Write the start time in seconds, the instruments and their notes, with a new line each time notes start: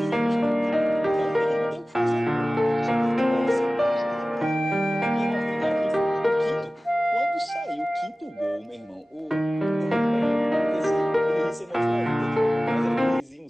Already playing: upright piano D#3 G3
0.12 upright piano A#3
0.42 upright piano D4
0.72 upright piano D#4
1.04 upright piano G4
1.35 upright piano A#4
1.95 upright piano A#2
2.26 upright piano D3
2.57 upright piano A4
2.88 upright piano A#3
3.18 upright piano C4
3.48 upright piano A#4
3.79 upright piano D5
4.41 upright piano D#3, flute G5
4.71 upright piano G3
5.02 upright piano A#3
5.31 flute D#5
5.62 upright piano D#4
5.94 upright piano G4
6.25 upright piano A#4
6.85 flute F5
7.48 flute G5
7.66 flute F5
7.76 flute F5
8.37 flute D5
9.31 upright piano D#3
9.61 upright piano G3
9.91 upright piano A#3
10.22 upright piano D4
10.52 upright piano D#4
10.84 upright piano G4
11.14 upright piano A#4
11.74 upright piano A#2
12.06 upright piano D3
12.36 upright piano A4
12.67 upright piano A#3
12.97 upright piano C4